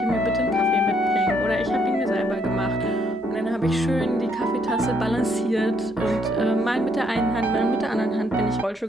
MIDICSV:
0, 0, Header, 1, 3, 480
1, 0, Start_track
1, 0, Key_signature, 1, "minor"
1, 0, Tempo, 392157
1, 100, Time_signature, 3, 2, 24, 8
1, 10575, End_track
2, 0, Start_track
2, 0, Title_t, "Flute"
2, 0, Program_c, 0, 73
2, 0, Note_on_c, 0, 78, 90
2, 146, Note_on_c, 0, 76, 91
2, 165, Note_off_c, 0, 78, 0
2, 603, Note_off_c, 0, 76, 0
2, 631, Note_on_c, 0, 79, 94
2, 1108, Note_on_c, 0, 78, 90
2, 1126, Note_off_c, 0, 79, 0
2, 1584, Note_on_c, 0, 74, 82
2, 1603, Note_off_c, 0, 78, 0
2, 2041, Note_off_c, 0, 74, 0
2, 2058, Note_on_c, 0, 78, 86
2, 2369, Note_on_c, 0, 76, 77
2, 2387, Note_off_c, 0, 78, 0
2, 2516, Note_off_c, 0, 76, 0
2, 2523, Note_on_c, 0, 74, 74
2, 2844, Note_on_c, 0, 76, 83
2, 2862, Note_off_c, 0, 74, 0
2, 4268, Note_off_c, 0, 76, 0
2, 10575, End_track
3, 0, Start_track
3, 0, Title_t, "Grand piano"
3, 0, Program_c, 1, 0
3, 112, Note_on_c, 1, 35, 70
3, 522, Note_off_c, 1, 35, 0
3, 581, Note_on_c, 1, 55, 55
3, 581, Note_on_c, 1, 57, 48
3, 583, Note_on_c, 1, 62, 47
3, 583, Note_on_c, 1, 66, 59
3, 587, Note_on_c, 1, 64, 49
3, 911, Note_off_c, 1, 55, 0
3, 911, Note_off_c, 1, 57, 0
3, 912, Note_off_c, 1, 62, 0
3, 912, Note_off_c, 1, 66, 0
3, 914, Note_off_c, 1, 64, 0
3, 1059, Note_on_c, 1, 55, 53
3, 1059, Note_on_c, 1, 57, 44
3, 1067, Note_on_c, 1, 62, 47
3, 1068, Note_on_c, 1, 66, 56
3, 1069, Note_on_c, 1, 64, 45
3, 1389, Note_off_c, 1, 55, 0
3, 1390, Note_off_c, 1, 57, 0
3, 1394, Note_off_c, 1, 62, 0
3, 1394, Note_off_c, 1, 66, 0
3, 1395, Note_off_c, 1, 64, 0
3, 1554, Note_on_c, 1, 35, 67
3, 1962, Note_off_c, 1, 35, 0
3, 2026, Note_on_c, 1, 55, 51
3, 2028, Note_on_c, 1, 57, 52
3, 2031, Note_on_c, 1, 62, 51
3, 2038, Note_on_c, 1, 64, 50
3, 2042, Note_on_c, 1, 66, 58
3, 2353, Note_off_c, 1, 55, 0
3, 2354, Note_off_c, 1, 57, 0
3, 2356, Note_off_c, 1, 62, 0
3, 2359, Note_off_c, 1, 64, 0
3, 2361, Note_off_c, 1, 66, 0
3, 2506, Note_on_c, 1, 57, 47
3, 2509, Note_on_c, 1, 55, 54
3, 2509, Note_on_c, 1, 62, 47
3, 2509, Note_on_c, 1, 64, 47
3, 2516, Note_on_c, 1, 66, 57
3, 2833, Note_off_c, 1, 57, 0
3, 2834, Note_off_c, 1, 55, 0
3, 2834, Note_off_c, 1, 62, 0
3, 2835, Note_off_c, 1, 64, 0
3, 2838, Note_off_c, 1, 66, 0
3, 2983, Note_on_c, 1, 47, 70
3, 2987, Note_on_c, 1, 35, 64
3, 3396, Note_off_c, 1, 47, 0
3, 3398, Note_off_c, 1, 35, 0
3, 3469, Note_on_c, 1, 55, 54
3, 3469, Note_on_c, 1, 57, 48
3, 3469, Note_on_c, 1, 62, 48
3, 3473, Note_on_c, 1, 64, 48
3, 3478, Note_on_c, 1, 66, 60
3, 3794, Note_off_c, 1, 55, 0
3, 3794, Note_off_c, 1, 57, 0
3, 3794, Note_off_c, 1, 62, 0
3, 3796, Note_off_c, 1, 64, 0
3, 3799, Note_off_c, 1, 66, 0
3, 3952, Note_on_c, 1, 55, 52
3, 3956, Note_on_c, 1, 57, 42
3, 3960, Note_on_c, 1, 62, 45
3, 3964, Note_on_c, 1, 64, 44
3, 3965, Note_on_c, 1, 66, 57
3, 4276, Note_off_c, 1, 55, 0
3, 4278, Note_off_c, 1, 57, 0
3, 4280, Note_off_c, 1, 62, 0
3, 4282, Note_off_c, 1, 64, 0
3, 4283, Note_off_c, 1, 66, 0
3, 4425, Note_on_c, 1, 52, 68
3, 4429, Note_on_c, 1, 40, 68
3, 4837, Note_off_c, 1, 52, 0
3, 4840, Note_off_c, 1, 40, 0
3, 4895, Note_on_c, 1, 55, 56
3, 4896, Note_on_c, 1, 57, 50
3, 4902, Note_on_c, 1, 64, 50
3, 4905, Note_on_c, 1, 62, 53
3, 4905, Note_on_c, 1, 66, 57
3, 5227, Note_off_c, 1, 55, 0
3, 5228, Note_off_c, 1, 57, 0
3, 5231, Note_off_c, 1, 64, 0
3, 5232, Note_off_c, 1, 66, 0
3, 5233, Note_off_c, 1, 62, 0
3, 5254, Note_on_c, 1, 82, 77
3, 5385, Note_on_c, 1, 55, 49
3, 5390, Note_on_c, 1, 57, 48
3, 5393, Note_on_c, 1, 62, 50
3, 5393, Note_on_c, 1, 66, 55
3, 5394, Note_on_c, 1, 64, 50
3, 5395, Note_off_c, 1, 82, 0
3, 5417, Note_on_c, 1, 83, 80
3, 5703, Note_off_c, 1, 83, 0
3, 5713, Note_off_c, 1, 55, 0
3, 5715, Note_off_c, 1, 57, 0
3, 5716, Note_off_c, 1, 66, 0
3, 5717, Note_off_c, 1, 62, 0
3, 5717, Note_off_c, 1, 64, 0
3, 5728, Note_on_c, 1, 81, 88
3, 5855, Note_on_c, 1, 47, 70
3, 5861, Note_on_c, 1, 35, 69
3, 5872, Note_off_c, 1, 81, 0
3, 5913, Note_on_c, 1, 79, 83
3, 6085, Note_off_c, 1, 79, 0
3, 6272, Note_off_c, 1, 47, 0
3, 6276, Note_off_c, 1, 35, 0
3, 6336, Note_on_c, 1, 55, 59
3, 6336, Note_on_c, 1, 57, 53
3, 6337, Note_on_c, 1, 62, 53
3, 6339, Note_on_c, 1, 66, 62
3, 6340, Note_on_c, 1, 64, 49
3, 6668, Note_off_c, 1, 55, 0
3, 6668, Note_off_c, 1, 57, 0
3, 6668, Note_off_c, 1, 62, 0
3, 6670, Note_off_c, 1, 64, 0
3, 6670, Note_off_c, 1, 66, 0
3, 6815, Note_on_c, 1, 55, 52
3, 6821, Note_on_c, 1, 57, 50
3, 6823, Note_on_c, 1, 64, 46
3, 6824, Note_on_c, 1, 62, 48
3, 6824, Note_on_c, 1, 66, 60
3, 7147, Note_off_c, 1, 55, 0
3, 7151, Note_off_c, 1, 57, 0
3, 7151, Note_off_c, 1, 64, 0
3, 7152, Note_off_c, 1, 62, 0
3, 7152, Note_off_c, 1, 66, 0
3, 7303, Note_on_c, 1, 35, 72
3, 7305, Note_on_c, 1, 47, 67
3, 7347, Note_on_c, 1, 73, 86
3, 7628, Note_off_c, 1, 73, 0
3, 7648, Note_on_c, 1, 74, 87
3, 7716, Note_off_c, 1, 35, 0
3, 7717, Note_off_c, 1, 47, 0
3, 7792, Note_on_c, 1, 55, 59
3, 7796, Note_on_c, 1, 57, 52
3, 7796, Note_on_c, 1, 62, 53
3, 7801, Note_on_c, 1, 64, 50
3, 7802, Note_on_c, 1, 66, 61
3, 8078, Note_off_c, 1, 74, 0
3, 8116, Note_off_c, 1, 55, 0
3, 8118, Note_off_c, 1, 57, 0
3, 8118, Note_off_c, 1, 62, 0
3, 8121, Note_off_c, 1, 64, 0
3, 8121, Note_off_c, 1, 66, 0
3, 8262, Note_on_c, 1, 57, 46
3, 8263, Note_on_c, 1, 55, 55
3, 8267, Note_on_c, 1, 62, 50
3, 8267, Note_on_c, 1, 64, 50
3, 8273, Note_on_c, 1, 66, 58
3, 8591, Note_off_c, 1, 55, 0
3, 8591, Note_off_c, 1, 57, 0
3, 8593, Note_off_c, 1, 64, 0
3, 8594, Note_off_c, 1, 62, 0
3, 8596, Note_off_c, 1, 66, 0
3, 8757, Note_on_c, 1, 35, 70
3, 8775, Note_on_c, 1, 78, 80
3, 9062, Note_off_c, 1, 78, 0
3, 9092, Note_on_c, 1, 79, 105
3, 9164, Note_off_c, 1, 35, 0
3, 9224, Note_on_c, 1, 55, 59
3, 9225, Note_on_c, 1, 57, 54
3, 9232, Note_on_c, 1, 64, 51
3, 9234, Note_on_c, 1, 62, 54
3, 9237, Note_on_c, 1, 66, 62
3, 9520, Note_off_c, 1, 79, 0
3, 9552, Note_off_c, 1, 55, 0
3, 9553, Note_off_c, 1, 57, 0
3, 9556, Note_off_c, 1, 64, 0
3, 9557, Note_off_c, 1, 62, 0
3, 9558, Note_off_c, 1, 66, 0
3, 9705, Note_on_c, 1, 55, 52
3, 9705, Note_on_c, 1, 57, 48
3, 9712, Note_on_c, 1, 62, 50
3, 9714, Note_on_c, 1, 64, 50
3, 9716, Note_on_c, 1, 66, 57
3, 10033, Note_off_c, 1, 55, 0
3, 10033, Note_off_c, 1, 57, 0
3, 10036, Note_off_c, 1, 62, 0
3, 10037, Note_off_c, 1, 64, 0
3, 10038, Note_off_c, 1, 66, 0
3, 10175, Note_on_c, 1, 35, 68
3, 10180, Note_on_c, 1, 47, 68
3, 10209, Note_on_c, 1, 78, 84
3, 10499, Note_off_c, 1, 78, 0
3, 10518, Note_on_c, 1, 79, 95
3, 10575, Note_off_c, 1, 35, 0
3, 10575, Note_off_c, 1, 47, 0
3, 10575, Note_off_c, 1, 79, 0
3, 10575, End_track
0, 0, End_of_file